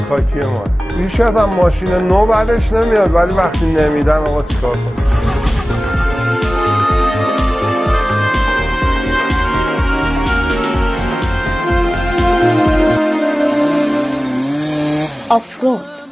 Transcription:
Already playing: G#3 D#4 F4 G#4 C5 D#5 F5
0.08 closed hi-hat
0.18 G#1, kick, closed hi-hat
0.32 G#3 F4 G#4 C5 D#5
0.42 G#2, cross-stick, open hi-hat
0.56 closed hi-hat
0.66 G#1, kick, closed hi-hat
0.80 D#3 G4 A#4 C#5 G5
0.90 D#1, cross-stick, open hi-hat
0.98 A#4
1.04 closed hi-hat
1.14 D#2 D#3 G4 A#4 C#5 D#5, kick, closed hi-hat
1.28 cross-stick
1.38 D#1, open hi-hat
1.52 D#3 G4 A#4 C#5 D#5, closed hi-hat
1.62 D#2, kick, closed hi-hat
1.70 G5
1.86 D#1 D#3 G4 A#4 C#5 D#5, open hi-hat
2.00 cross-stick, closed hi-hat
2.10 D#2, kick, closed hi-hat
2.24 D#3 G4 A#4 C#5 D#5
2.34 D#1, open hi-hat
2.48 D#3 G4 A#4 C#5 F5, closed hi-hat
2.58 D#2, kick, closed hi-hat
2.82 D#1 G4 A#4 C#5 D#5, open hi-hat
2.96 cross-stick, closed hi-hat
3.06 F2 F3 F4 G#4 C5 D#5, kick, closed hi-hat
3.30 F1 G#4 F5, open hi-hat
3.38 C6
3.44 F3 F4 G#4 C5 D#5, closed hi-hat
3.54 F2, kick, snare, closed hi-hat
3.78 F1 F3 F4 G#4 C5 D#5, open hi-hat
3.92 closed hi-hat
4.02 F2, kick, closed hi-hat
4.16 F3 F4 G#4 C5 D#5
4.26 F1, cross-stick, open hi-hat
4.40 closed hi-hat
4.50 F2, kick, snare, closed hi-hat
4.64 A#3 F4 G#4 A#4 F5
4.74 A#2 C#4, cross-stick, open hi-hat
4.88 closed hi-hat
4.98 A#1 A#3 F4 G#4 A#4 C#5, kick, closed hi-hat
5.12 cross-stick
5.22 A#2, open hi-hat
5.36 A#3 F4 G#4 A#4 C#5, closed hi-hat
5.40 A#4
5.46 A#1, kick, snare, closed hi-hat
5.70 A#2 A#3 F4 G#4 A#4 C5, open hi-hat
5.84 cross-stick, closed hi-hat
5.94 A#1, kick, closed hi-hat
6.08 A#3 F4 G#4 A#4 C#5
6.18 A#2, open hi-hat
6.32 closed hi-hat
6.42 A#1, kick, snare, closed hi-hat
6.55 G#3 F4 G#4 C5 G#5
6.66 G#2 D#4, open hi-hat
6.80 cross-stick, closed hi-hat
6.90 G#1 G#3 F4 G#4 C5 D#5, kick, closed hi-hat
7.14 G#2, open hi-hat
7.28 G#3 F4 G#4 C5 D#5, closed hi-hat
7.38 G#1, kick, snare, closed hi-hat
7.62 G#2 G#3 F4 G#4 C5 D#5, open hi-hat
7.76 closed hi-hat
7.86 G#1, kick, closed hi-hat
8.00 G#3 F4 G#4 C5 D#5
8.10 G#2, cross-stick, open hi-hat
8.24 closed hi-hat
8.34 G#1, kick, snare, closed hi-hat
8.48 D#3 G4 A#4 C#5 G5
8.58 D#1, cross-stick, open hi-hat
8.72 closed hi-hat
8.78 D#2 D#3 G4 A#4 C#5 D#5, kick, closed hi-hat
8.96 cross-stick
9.06 D#1, open hi-hat
9.20 D#3 G4 A#4 C#5 D#5 G5, closed hi-hat
9.30 D#2, kick, snare, closed hi-hat
9.53 D#1 D#3 G4 A#4 C#5 D#5, open hi-hat
9.68 cross-stick, closed hi-hat
9.78 D#2, kick, closed hi-hat
9.92 D#3 G4 A#4 C#5 D#5
10.02 D#1, open hi-hat
10.16 D#3 G4 A#4 C#5 F5, closed hi-hat
10.26 D#2, kick, snare, closed hi-hat
10.50 D#1 G4 A#4 C#5 D#5, snare, open hi-hat
10.64 snare, closed hi-hat
10.74 F2 F3 F4 G#4 C5 D#5 G5, kick, closed hi-hat, cabasa
10.82 G#3
10.88 cabasa
10.98 F1, open hi-hat, cabasa
11.05 C6
11.12 F3 F4 G#4 C5 D#5, closed hi-hat, cabasa
11.22 F2, kick, snare, closed hi-hat, cabasa
11.37 cabasa
11.46 F1 F3 F4 G#4 C5 D#5, open hi-hat, cabasa
11.50 F5
11.60 closed hi-hat, cabasa
11.70 F2, kick, closed hi-hat, cabasa
11.84 F3 F4 G#4 C5 D#5, cabasa
11.94 F1, cross-stick, open hi-hat, cabasa
12.08 closed hi-hat, cabasa
12.18 F2, kick, snare, closed hi-hat, cabasa
12.32 A#3 F4 G#4 A#4 F5, cabasa
12.42 A#2, cross-stick, open hi-hat, cabasa
12.56 closed hi-hat, cabasa
12.66 A#1 A#3 F4 G#4 A#4 C#5, kick, closed hi-hat, cabasa
12.80 cross-stick, cabasa
12.90 A#2, open hi-hat, cabasa

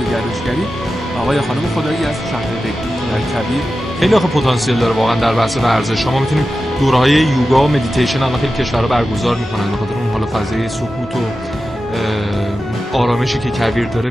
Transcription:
Already playing: E2 B2 E3
0.04 E1 G#4, kick, snare, open hi-hat
0.19 B4
0.27 E1 B2 E3
0.31 E2
0.41 B4
0.46 E1, kick, open hi-hat
0.63 E1 C#5
0.82 E1 B4, kick
0.86 snare, open hi-hat
1.02 E1 B4
1.22 A1 A2 G#4, kick, open hi-hat
1.28 E3 A3
1.43 A1 F#4
1.64 A1 E4, kick, snare, open hi-hat
1.84 A1 A2 E3 A3
2.03 A1, kick, snare
2.23 A1, snare
2.43 A1, kick, snare
2.64 D2, snare
2.78 E4
2.83 E1 E2 B2 E3, kick, crash
2.97 G#4 B4
3.05 E1
3.19 G#4, kick, open hi-hat
3.23 E1, snare
3.40 E3 B4
3.45 E1 E2 B2
3.58 E1 B4, open hi-hat
3.62 kick
3.79 E1 C#5
4.01 E1 B4, kick, snare, open hi-hat
4.20 E1 B4
4.40 A1 A2 E3 G#4, kick, open hi-hat
4.45 A3
4.61 A1 F#4
4.80 A1 E4, kick, snare, open hi-hat
4.99 A1 A2 E3 A3
5.19 A1, kick, open hi-hat
5.42 A1
5.59 A1, kick, snare, open hi-hat
5.79 A1
5.96 E1 E2 E4, kick, open hi-hat
6.00 B2 E3
6.18 E1 G#4
6.36 E1, kick, snare, open hi-hat
6.54 E3 G#4
6.59 E1 E2 B2
6.71 B4
6.76 E1, kick, open hi-hat
6.92 B4
7.00 E1
7.15 E1, kick, snare, open hi-hat
7.38 E1
7.51 E2 E4
7.55 E1 B2 E3, kick, open hi-hat
7.76 E1
7.95 E1, kick, snare, open hi-hat
8.15 E1 E2 B2 E3
8.35 E1, kick, snare
8.55 E1
8.74 E1, kick, mid tom
8.94 E1, floor tom
9.12 E1 E4, kick, crash
9.35 E1 F#4
9.55 snare, open hi-hat
9.73 A1 G#4, kick
9.94 open hi-hat
10.13 D2, kick
10.31 F#4, snare, open hi-hat
10.53 B1 E4, kick
10.72 E1 E4, kick, open hi-hat
10.94 muted picked electric bass stroke
11.12 A1, snare, open hi-hat
11.34 E1 E4
11.53 D2, kick, open hi-hat
11.73 E1 G#4
11.93 E1, snare, open hi-hat
12.33 E1 E4, kick, open hi-hat
12.54 E1
12.59 F#4
12.73 snare, open hi-hat
12.93 A1 G#4, kick
13.13 open hi-hat
13.33 D2, kick
13.53 snare, open hi-hat
13.72 B1 E4, kick
13.84 E4
13.92 E1 F#4, kick, open hi-hat

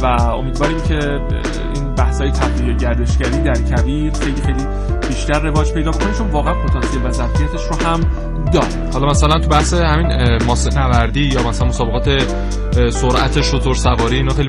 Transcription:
Already playing: A1 A3 E4 G4 B4 C5 E5
0.18 E1 E3, kick, shaker
0.29 B3
0.56 cross-stick, shaker
0.63 B4, snare, shaker
0.78 shaker
0.85 kick, cross-stick
0.91 G#4
1.01 cross-stick, shaker
1.30 kick
1.45 snare, shaker
1.53 shaker
1.75 shaker
1.97 C2 C3 G4, kick, shaker
2.30 G3
2.35 cross-stick, shaker
2.42 D4, snare, shaker
2.57 D5, shaker
2.65 cross-stick
2.79 D4, cross-stick, shaker
3.09 kick, cross-stick
3.24 snare, shaker
3.32 E4, shaker
3.55 shaker
3.77 G1 A4, kick, shaker
3.99 A4
4.14 cross-stick, shaker
4.22 snare, shaker
4.36 shaker
4.44 G4, kick, cross-stick
4.59 D5, cross-stick, shaker
4.89 F4, kick
5.03 snare, shaker
5.11 shaker
5.34 shaker
5.56 A1 A3 A4, kick, shaker
5.93 cross-stick, shaker
6.01 B4, snare, shaker
6.06 E4
6.16 shaker
6.24 cross-stick
6.39 C5, cross-stick
6.46 C5
6.68 kick, cross-stick
6.83 snare, shaker
6.91 shaker
7.13 shaker
7.35 E1 E3 B4, kick, shaker
7.55 D5
7.72 B3, cross-stick, shaker
7.80 snare, shaker
7.94 shaker
8.02 kick, cross-stick
8.17 G#4, cross-stick
8.47 E5, kick
8.62 snare, shaker
8.70 shaker
8.92 shaker
9.14 C2 C3 D5, kick, shaker
9.52 G3, cross-stick, shaker
9.60 snare, shaker
9.75 shaker
9.82 cross-stick
9.88 D4
9.96 D5, cross-stick
10.04 E5
10.26 kick, cross-stick
10.41 snare, shaker
10.49 shaker
10.71 shaker
10.93 G1, kick, shaker
11.31 cross-stick, shaker
11.39 snare, shaker
11.53 shaker
11.61 B4 D5, kick, cross-stick
11.75 A4, cross-stick
12.05 kick
12.20 snare, shaker
12.28 F4, shaker
12.51 shaker
12.73 A1 A3, kick, shaker
12.94 E4 G4
13.10 cross-stick, shaker
13.17 snare, shaker
13.32 shaker
13.40 B4, cross-stick
13.54 C4, cross-stick
13.84 kick, cross-stick
13.99 snare, shaker
14.07 shaker
14.30 shaker

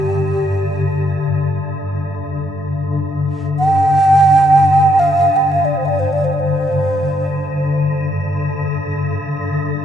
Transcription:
Already playing: G2 D3 G4
2.66 G2 D3
3.59 G5
4.99 F5
5.36 G5
5.52 F5
5.65 D5
5.74 C5 D5
5.85 D5 F5
5.99 C5
6.12 D5
6.24 C5
6.33 D5
6.40 C5

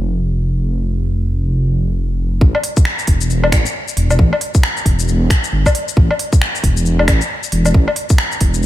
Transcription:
Already playing: F1
2.41 A1, kick
2.55 low woodblock
2.64 open hi-hat
2.77 kick, shaker
2.85 finger snap
2.99 shaker
3.07 E1, kick, open hi-hat
3.21 shaker
3.30 shaker
3.44 low woodblock
3.52 A1, finger snap, kick, open hi-hat, low woodblock
3.66 shaker
3.88 shaker
3.97 E1, open hi-hat
4.11 low woodblock, shaker
4.19 A1, kick
4.33 low woodblock
4.41 open hi-hat
4.55 kick, shaker
4.63 finger snap
4.77 shaker
4.86 E1, kick, open hi-hat
4.99 shaker
5.08 shaker
5.30 finger snap, kick, open hi-hat
5.44 shaker
5.52 G1
5.66 kick, low woodblock, shaker
5.75 open hi-hat
5.88 shaker
5.97 A1, kick
6.11 low woodblock
6.19 open hi-hat
6.33 kick, shaker
6.42 finger snap
6.55 shaker
6.63 E1, kick, open hi-hat
6.77 shaker
6.86 shaker
6.99 low woodblock
7.08 A1, finger snap, kick, open hi-hat, low woodblock
7.21 shaker
7.43 shaker
7.52 E1, open hi-hat
7.65 low woodblock, shaker
7.74 A1, kick
7.88 low woodblock
7.96 open hi-hat
8.10 kick, shaker
8.18 finger snap
8.32 shaker
8.41 E1, kick, open hi-hat
8.54 shaker

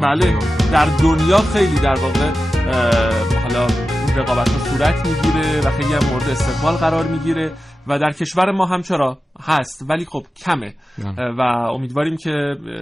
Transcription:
0.21 D#2 C#4 A#4, kick, closed hi-hat
0.41 D#2 A#3 F#4, open hi-hat
0.59 D#2, kick, snare, closed hi-hat
0.80 D#2 C4 G#4, open hi-hat
0.99 D#2 C#4 A#4, kick, closed hi-hat
1.19 D#2 C4 G#4, open hi-hat
1.38 kick, snare, closed hi-hat
1.57 D#2 A#3 F#4, open hi-hat
1.76 F2 C4 G#4, kick, closed hi-hat
1.95 F2 C#4 A#4, open hi-hat
2.14 F2 C4 G#4, kick, snare, closed hi-hat
2.34 F2 C4 G#4, open hi-hat
2.53 F2 D#4 A#4, kick, closed hi-hat
2.73 F2 D#4 C5, open hi-hat
2.92 F2 C4 G#4, kick, snare, closed hi-hat
3.11 F2 C#4 A#4, open hi-hat
3.30 A#1 C#4 A#4, kick, closed hi-hat
3.49 A#1 A#3 F#4, open hi-hat
3.69 A#1, kick, snare, closed hi-hat
3.88 A#1 C4 G#4, open hi-hat
4.08 A#1 C#4 A#4, kick, closed hi-hat
4.26 A#1 C4 G#4, open hi-hat
4.46 A#1, kick, snare, closed hi-hat
4.65 A#1 A#3 F#4, open hi-hat
4.85 A#1 C#4 G#4, kick, closed hi-hat
5.04 A#1 C#4 A#4, open hi-hat
5.23 A#1 C#4 G#4, kick, snare, closed hi-hat
5.43 A#1 C4 G#4, open hi-hat
5.61 A#1 C#4 A#4, kick, closed hi-hat
5.81 A#1 D#4 C5, open hi-hat
6.01 A#1 C#4 G#4, kick, snare, closed hi-hat
6.20 A#1 C#4 A#4, open hi-hat
6.40 A#1 C#4, kick, crash
6.99 cross-stick

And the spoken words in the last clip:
بله. می‌کنه. در دنیا خیلی در واقع حالا این رقابت ها صورت می‌گیره و خیلی هم مورد استقبال قرار می‌گیره و در کشور ما هم چرا؟ هست. ولی خب کمه. بله. و امیدواریم که